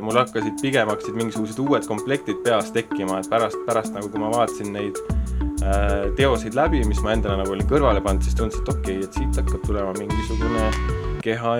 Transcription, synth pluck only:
0.10 0.26 A3 medium
0.42 0.87 D4 medium
0.89 1.03 A4 medium
1.04 1.19 F#4 medium
1.21 1.35 A4 medium
1.35 1.51 A3 medium
1.67 1.96 D4 medium
1.98 2.27 F#4 medium
2.29 2.45 F#4 medium
2.45 2.59 A4 medium
2.60 2.76 A3 medium
2.91 3.37 D4 loud
3.38 3.52 A4 medium
3.53 3.69 F#4 medium
3.70 3.84 A4 medium
3.85 4.00 A3 medium
4.16 4.46 D4 medium
4.48 4.77 F#4 medium
4.79 4.94 F#4 medium
4.95 5.09 A4 medium
5.10 5.25 A3 medium
5.41 5.87 D4 loud
5.88 6.02 A4 medium
6.03 6.19 F#4 medium
6.20 6.34 A4 medium
6.35 6.50 A3 medium
6.66 6.96 D4 medium
6.97 7.27 F#4 medium
7.29 7.44 F#4 medium
7.45 7.59 A4 medium
7.60 7.75 A3 medium
7.91 8.37 D4 loud
8.39 8.52 A4 medium
8.54 8.69 F#4 medium
8.70 8.84 A4 medium
8.85 9.00 A3 medium
9.16 9.46 D4 loud
9.47 9.77 F#4 medium
9.79 9.94 F#4 medium
9.95 10.09 A4 medium
10.10 10.26 A3 medium
10.41 10.87 D4 loud
10.89 11.02 A4 loud
11.04 11.19 F#4 medium

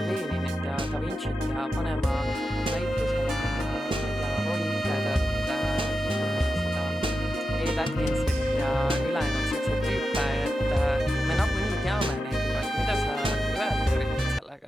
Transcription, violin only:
0.00 0.43 D#5 medium
2.05 2.69 G#4 medium
2.68 3.31 C5 medium
3.29 3.62 D5 medium
3.60 7.64 D#5 medium
7.65 7.94 A#4 medium
7.95 9.22 C5 medium
9.20 9.53 D5 medium
9.51 9.81 C5 medium
9.82 10.46 A#4 medium
10.45 11.01 C5 medium
11.00 11.09 D#5 medium
11.07 12.00 D5 medium
12.32 12.64 D#5 medium
12.63 13.16 G5 medium
13.17 13.26 F5 medium
13.24 13.57 D#5 loud
13.55 13.89 G5 medium
13.87 14.20 C5 medium
14.18 14.39 D5 loud

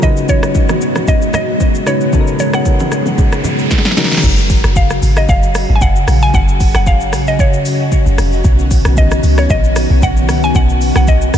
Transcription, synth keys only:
0.02 0.87 C#3 medium
0.02 0.87 C#4 medium
0.02 0.87 D#4 medium
0.02 0.88 F#4 medium
0.02 0.88 B4 medium
1.86 2.08 C#3 medium
1.86 2.08 C#4 medium
1.86 2.08 D#4 medium
1.86 2.09 F#4 medium
1.86 2.09 B4 medium
2.13 2.97 C#3 medium
2.13 2.98 C#4 medium
2.13 2.98 D#4 medium
2.13 2.98 F#4 medium
2.13 2.20 A4 medium
2.21 3.01 A#4 medium
3.97 4.18 C#3 medium
3.97 4.19 C#4 medium
3.97 4.19 D#4 medium
3.97 4.19 F#4 medium
3.97 4.19 A#4 loud

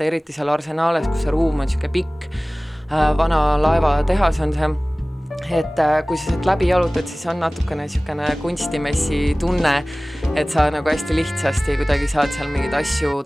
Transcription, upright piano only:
0.99 2.94 G3 medium
0.99 2.96 A#3 medium
1.03 2.97 F4 medium
1.03 2.98 A4 medium
2.99 3.62 G3 soft
2.99 3.66 A#3 soft
2.99 3.67 F4 soft
2.99 3.67 A4 soft
3.63 6.24 G3 medium
3.63 6.25 D4 medium
3.63 6.26 D#4 medium
3.69 3.76 G4 soft
3.75 6.30 A4 medium
5.30 5.51 D5 medium
5.52 5.63 D#5 medium
5.64 5.84 F5 soft
5.85 6.06 F5 medium
6.08 6.28 A#5 medium
6.27 8.55 F3 medium
6.27 8.56 A#3 medium
6.31 8.57 D4 medium
6.31 6.40 G4 medium
6.39 8.61 A4 medium
8.60 8.93 F3 soft
8.60 8.93 A#3 soft
8.60 8.94 D4 soft
8.60 8.94 F4 medium
8.92 10.22 E3 medium
8.92 10.23 B3 medium
8.92 10.24 D4 medium
8.98 10.25 G4 medium
10.23 11.53 F3 medium
10.23 11.54 C#4 medium
10.23 11.55 D#4 medium
10.28 11.56 G4 medium
12.55 12.82 G3 medium
12.55 12.82 A#3 medium
12.55 12.83 F4 medium
12.55 12.83 A4 medium

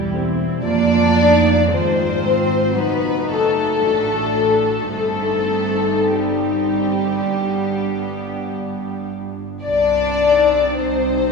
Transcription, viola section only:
0.00 0.14 G3 soft
0.00 0.61 E4 medium
0.14 0.65 C4 medium
0.65 1.67 A#3 medium
0.65 1.15 F4 medium
1.16 1.69 D#4 medium
1.69 2.22 G#3 medium
1.69 2.73 F4 medium
2.23 2.75 C4 medium
2.75 3.81 D#4 medium
2.75 3.79 F#4 medium
3.81 4.92 D4 soft
3.81 4.33 F#4 soft
4.35 4.91 F#4 soft
4.93 7.26 C4 soft
4.93 7.26 D#4 soft
7.30 9.44 B3 soft
7.30 9.40 D4 soft
10.22 11.31 C4 soft
10.22 11.31 D#4 soft

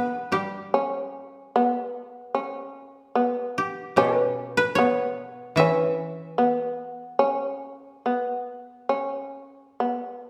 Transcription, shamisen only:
0.00 0.75 B3 medium
0.74 1.54 C#4 medium
1.56 2.35 B3 medium
2.35 3.16 C#4 medium
3.15 3.97 B3 medium
3.98 4.78 C#4 medium
4.79 5.59 B3 medium
5.60 6.41 C#4 medium
6.38 7.20 B3 medium
7.19 8.02 C#4 medium
8.06 8.91 B3 medium
8.89 9.78 C#4 medium
9.80 10.29 B3 soft

